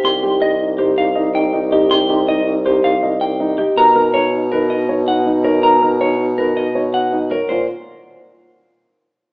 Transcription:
<<
  \new Staff \with { instrumentName = "Clean electric guitar" } { \time 5/4 \key bes \dorian \tempo 4 = 161 c'''8 r8 ees''8 r8 g'8 f''8 r8 g''8 r8 g'8 | c'''8 r8 ees''8 r8 g'8 f''8 r8 g''8 r8 g'8 | ais''8 r8 des''8 r8 ais'8 dis''8 r8 fis''8 r8 ais'8 | ais''8 r8 des''8 r8 ais'8 dis''8 r8 fis''8 r8 ais'8 |
c''8 r1 r8 | }
  \new Staff \with { instrumentName = "Grand piano" } { \time 5/4 \key bes \dorian g'8 g'8 ees''8 r8 c''8 r8 ees''8 r8 ees'8 ees''8 | g'8 g'8 ees''8 r8 c''8 r8 ees''8 r8 ees'8 ees''8 | ais'8 ais'8 des''8 r8 b'8 r8 des''8 r8 dis'8 des''8 | ais'8 ais'8 des''8 r8 b'8 r8 des''8 r8 dis'8 des''8 |
f'8 r1 r8 | }
  \new Staff \with { instrumentName = "French horn" } { \time 5/4 \key bes \dorian ees'8 ees'8 ees'8 ees'8 ees'8 ees'8 ees'8 ees'8 ees'8 ees'8 | ees'8 ees'8 ees'8 ees'8 ees'8 ees'8 ees'8 ees'8 ees'8 r8 | dis'8 dis'8 dis'8 dis'8 dis'8 dis'8 dis'8 dis'8 dis'8 dis'8 | dis'8 dis'8 dis'8 dis'8 dis'8 dis'8 dis'8 dis'8 dis'8 r8 |
r1 r4 | }
  \new Staff \with { instrumentName = "Bassoon" } { \clef bass \time 5/4 \key bes \dorian c,1~ c,4~ | c,1~ c,4 | b,1~ b,4~ | b,1~ b,4 |
bes,8 r1 r8 | }
>>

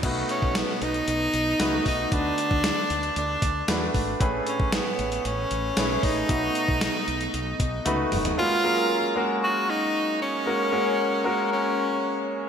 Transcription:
<<
  \new Staff \with { instrumentName = "Tenor saxophone" } { \time 4/4 \key b \mixolydian \tempo 4 = 115 r8 cis'8 b8 dis'2 dis'8 | d'2 d'4 r4 | r8 cis'8 b4 cis'4. dis'8~ | dis'2. r4 |
\key fis \major eis'4. r8 fis'8 dis'4 cis'8~ | cis'2 cis'4. r8 | }
  \new Staff \with { instrumentName = "Grand piano" } { \time 4/4 \key b \mixolydian <a dis' fis' b'>4 r2 <a dis' fis' b'>8 r8 | <a d' fis' b'>4 r2 <a d' fis' b'>8 r8 | <a cis' gis' b'>4 r2 <a cis' gis' b'>8 r8 | <a dis' fis' b'>4 r2 <a dis' fis' b'>8 r8 |
\key fis \major <gis ais cis' fis' ais'>8 <fis gis ais cis' ais'>8 r8 <gis ais cis' fis' ais'>4 r4. | <gis ais cis' fis' ais'>8 <gis ais cis' fis' ais'>8 r8 <gis ais cis' fis' ais'>4 r4. | }
  \new Staff \with { instrumentName = "Grand piano" } { \clef bass \time 4/4 \key b \mixolydian b,4. r2 r8 | d4. r2 r8 | a,4. r2 r8 | b,4. r2 r8 |
\key fis \major r1 | r1 | }
  \new Staff \with { instrumentName = "Fretless electric bass" } { \clef bass \time 4/4 \key b \mixolydian b,,8 r16 b,,8 r16 b,,8 b,,8 b,,8 cis,8 b,,8 | d,8 r16 d,8 r16 d,8 d,8 d,8 e,8 gis,,8 | a,,8 r16 a,,8 r16 a,,8 a,,8 a,,8 b,,8 a,,8 | b,,8 r16 b,,8 r16 b,,8 b,,8 b,,8 cis,8 e,,8 |
\key fis \major r1 | r1 | }
  \new DrumStaff \with { instrumentName = "Drums" } \drummode { \time 4/4 <cymc hh bd>8 hh16 bd16 <hh sn>8 hh16 hh16 hh8 hh8 <hh sn>8 <hho bd>8 | <hh bd>8 hh16 bd16 <hh sn>8 hh16 hh16 hh8 <hh bd>8 <hh sn>8 <hho bd>8 | <hh bd>8 hh16 bd16 <hh sn>8 hh16 hh16 hh8 hh8 <hh sn>8 <hho bd>8 | <hh bd>8 hh16 bd16 <hh sn>8 hh16 hh16 hh8 <hh bd>8 <hh tommh>8 <hho toml>16 <hh tomfh>16 |
r4 r4 r4 r4 | r4 r4 r4 r4 | }
>>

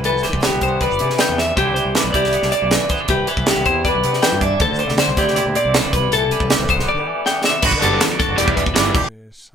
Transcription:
<<
  \new Staff \with { instrumentName = "Clean electric guitar" } { \time 4/4 \key a \dorian \tempo 4 = 158 b'8 c''8 g'4 b'4. e''8 | c''8 c''4 d''4 d''4 c''8 | b'8 c''8 g'4 b'4. d''8 | c''8 c''4 d''8 d''8 d''8 c''8 b'8 |
a'2.~ a'8 r8 | r1 | }
  \new Staff \with { instrumentName = "Clean electric guitar" } { \time 4/4 \key a \dorian a'8 b'4 c''8 d''4 g''8 e''8 | g'4 b'8 g'4 d''8 b'4 | g'8 b'4 c''8 d''4 g''8 e''8 | a'4 c''8 g'4 d''8 b'4 |
a'8 b'4 c''8 d''4 g''8 e''8 | b'8 a'4 a'8 d''8 b'4 r8 | }
  \new Staff \with { instrumentName = "Clean electric guitar" } { \time 4/4 \key a \dorian << { e'8 g8 b8 b8 g4 b4 | <e g d' e'>4 g8 e'8 b16 d'16 g4 b16 d'16 | r4 b8 e'8 d'8 b4 d'8 | r4 c'8 e'8 e'8 c'4 r8 |
r8 g8 g'8 b8 g4 b4 | <d b d' fis'>8 b8 b16 d'16 fis'8 g'8 g8 d'8 g'8 | } \\ { <e g>2~ <e g>8 e4 c8 | c8 e2~ e8 e4 | c8 e2~ e8 e4 | d8 g2~ g8 g8 c8 |
e2~ e8 e4 c8 | g,2 e,4. e,8 | } >> }
  \new Staff \with { instrumentName = "Overdriven electric guitar" } { \time 4/4 \key a \dorian r1 | r1 | r1 | r1 |
r1 | r8 <d g b d'>8 r4 <e g b e'>8 r8 <e g b e'>8 r8 | }
  \new Staff \with { instrumentName = "Fingered electric bass" } { \clef bass \time 4/4 \key a \dorian c,8. c,8 c,16 c,8. g,,16 c8 r16 e,8. | c,8. c,16 r16 b,,16 c,8. c,16 r16 b,,8 r8. | c,8 r16 c,8 c,16 e,8. b,,16 c8 r16 g,8. | d,8. d,16 r16 c,16 d,8. d,16 r16 c,8 r16 c,8~ |
c,8. c,8 c,16 c,8 r2 | g,,16 r16 fis,,8 r8. fis,,16 e,,8 e,,8 g,,8 e,,16 r16 | }
  \new DrumStaff \with { instrumentName = "Drums" } \drummode { \time 4/4 hh8 <hh sn>16 bd16 <hh sn>8 <hh bd>8 <hh bd>8 hh16 sn16 <hh sn>8 sn8 | <hh bd>8 hh8 <hh sn>8 <hh bd>16 sn16 hh16 sn16 hh8 <hh sn>8 <hh bd>8 | <hh bd>8 hh16 bd16 <hh sn>8 <hh bd>8 <hh bd>8 hh16 sn16 <hh sn>8 <hh bd>8 | <hh bd>8 hh16 sn16 <hh sn>8 <hh bd>16 sn16 hh8 hh8 <hh sn>8 <hh bd>8 |
hh8 hh16 bd16 <hh sn>8 <hh bd>16 sn16 r4 sn8 sn8 | <cymc bd>16 bd16 hh8 <hh sn>8 <hh bd>8 hh16 bd16 <hh bd>16 bd16 <hh sn>8 <cymc bd>8 | }
>>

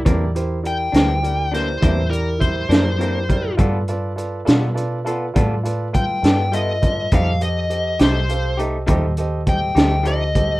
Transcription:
<<
  \new Staff \with { instrumentName = "Lead electric guitar" } { \time 12/8 \key g \dorian \tempo 4. = 68 r4 g''4. c''4 bes'8 c''2 | r1 g''4 ees''4 | f''8 ees''4 c''4 r4. g''4 ees''4 | }
  \new Staff \with { instrumentName = "Grand piano" } { \time 12/8 \key g \dorian <e' g' bes' d''>8 <e' g' bes' c''>8 <e' g' bes' d''>8 <e' g' bes' c''>8 <e' g' bes' d''>8 <e' g' bes' d''>8 <e' g' bes' e''>8 <e' g' bes' d''>8 <e' g' bes' e''>8 <e' g' bes' d''>8 <e' g' bes' d''>8 <e' g' bes' d''>8 | <f' a' b' d''>8 <f' a' b' d''>8 <f' a' b' d''>8 <f' a' b' d''>8 <f' a' b' d''>8 <f' a' b' d''>8 <f' a' b' d''>8 <f' a' b' d''>8 <f' a' b' f''>8 <f' a' b' d''>8 <f' a' b' e''>8 <f' a' b' d''>8 | <g' a' c'' ees''>8 <g' a' c'' ees''>8 <g' a' c'' ees''>8 <g' a' c'' ees''>8 <g' a' c'' f''>8 <g' a' c'' ees''>8 <g' a' c'' ees''>8 <g' a' c'' ees''>8 <g' a' c'' ees''>8 <g' a' c'' ees''>8 <g' a' c'' ees''>8 <g' a' c'' ees''>8 | }
  \new Staff \with { instrumentName = "Clean electric guitar" } { \time 12/8 \key g \dorian <c e bes d'>8 r4 <e bes d'>8 r8 <e bes d'>8 <c e bes d'>8 r4 <e bes d'>8 <c e bes d'>8 r8 | <g b f' a'>8 r4 <b f' a'>8 r8 <b f' a'>8 <g b f' a'>8 r4 <b f' a'>8 <g b f' a'>8 r8 | <f a ees' g'>8 r4 <a ees' g'>8 r8 <a ees' g'>8 <f a ees' g'>8 r4 <a ees' g'>8 <f a ees' g'>8 r8 | }
  \new Staff \with { instrumentName = "Fingered electric bass" } { \clef bass \time 12/8 \key g \dorian e,4. d,4. e,4. fis,4. | g,4. b,4. a,4. g,4. | f,4. c,4. ees,4. d,4. | }
  \new DrumStaff \with { instrumentName = "Drums" } \drummode { \time 12/8 <hh bd>8 hh8 hh8 <hh sn>8 hh8 <hh sn>8 <hh bd>8 hh8 <hh bd>8 <hh sn>8 hh8 <hh bd>8 | <hh bd>8 hh8 hh8 <hh sn>8 hh8 hh8 <hh bd>8 hh8 <hh bd>8 <hh sn>8 hh8 <hh bd>8 | <hh bd>8 hh8 hh8 <hh sn>8 hh8 hh8 <hh bd>8 hh8 <hh bd>8 <hh sn>8 hh8 <hh bd>8 | }
>>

